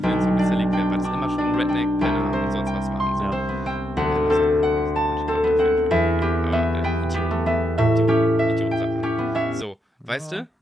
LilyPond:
<<
  \new Staff \with { instrumentName = "Harp" } { \time 6/8 \key g \major \tempo 4. = 62 << { g''8 d''8 g''8 d'''8 d''8 g''8 | g''8 c''8 g''8 c'''8 c''8 g''8 | fis''8 a'8 fis''8 a''8 a'8 fis''8 | e''8 g'8 e''8 g''8 g'8 e''8 |
e''8 g'8 e''8 g''8 g'8 e''8 | } \\ { g'2.~ | g'2. | r2. | r2. |
r2. | } >> }
  \new Staff \with { instrumentName = "Harp" } { \time 6/8 \key g \major <b,, g b d'>8 d'8 d'8 d'8 d'16 c'16 d'8 | c,8 c'4. c'16 b16 c'8 | d,8 c'4. c'16 b16 c'8 | e,8 b8 b8 b8 b16 a16 b8 |
a,8 cis'4. cis'16 b16 cis'8 | }
>>